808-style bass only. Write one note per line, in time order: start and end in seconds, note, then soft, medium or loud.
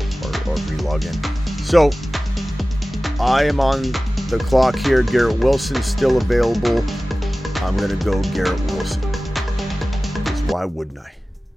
0.00 0.11 G1 medium
0.11 0.22 G1 loud
0.23 0.34 G1 medium
0.45 0.56 G1 medium
0.56 0.67 G1 medium
0.68 0.79 G1 medium
0.91 1.01 G1 medium
1.02 1.12 G1 loud
1.13 1.24 G1 medium
1.36 1.46 G1 medium
1.47 1.58 G1 loud
1.58 1.69 G1 medium
1.81 1.91 G1 medium
1.92 2.03 G1 loud
2.03 2.14 G1 medium
2.26 2.36 G1 medium
2.37 2.48 G1 medium
2.48 2.59 G1 medium
2.71 2.81 G1 medium
2.82 2.93 G1 medium
2.94 3.04 G1 medium
3.16 3.27 G1 medium
3.27 3.38 G1 loud
3.39 3.50 G1 medium
3.61 3.72 G1 medium
3.72 3.83 G1 loud
3.84 3.95 G1 medium
4.06 4.17 G1 medium
4.17 4.28 G1 medium
4.29 4.40 G1 medium
4.51 4.62 G1 medium
4.62 4.73 G1 loud
4.74 4.85 G1 medium
4.97 5.07 G1 medium
5.08 5.19 G1 loud
5.19 5.30 G1 medium
5.42 5.52 G1 medium
5.53 5.64 G1 loud
5.64 5.75 G1 medium
5.87 5.97 G1 medium
5.98 6.09 G1 medium
6.09 6.20 G1 medium
6.32 6.42 G1 medium
6.43 6.54 G1 loud
6.55 6.65 G1 medium
6.77 6.88 G1 medium
6.88 6.99 G1 loud
7.00 7.11 G1 medium
7.22 7.33 G1 medium
7.33 7.44 G1 loud
7.45 7.56 G1 medium
7.67 7.78 G1 medium
7.78 7.89 G1 medium
7.90 8.01 G1 medium
8.13 8.23 G1 medium
8.24 8.34 G1 loud
8.35 8.46 G1 medium
8.58 8.68 G1 medium
8.69 8.80 G1 loud
8.80 8.91 G1 medium
9.03 9.13 G1 medium
9.14 9.25 G1 loud
9.25 9.36 G1 medium
9.48 9.58 G1 medium
9.59 9.70 G1 medium
9.70 9.81 G1 medium
9.93 10.03 G1 medium
10.04 10.15 G1 loud
10.15 10.26 G1 medium
10.38 10.48 G1 medium
10.49 10.53 G1 loud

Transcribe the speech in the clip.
or or re-log in. So I am on the clock here. Garrett Wilson's still available. I'm going to go Garrett Wilson. Because why wouldn't I?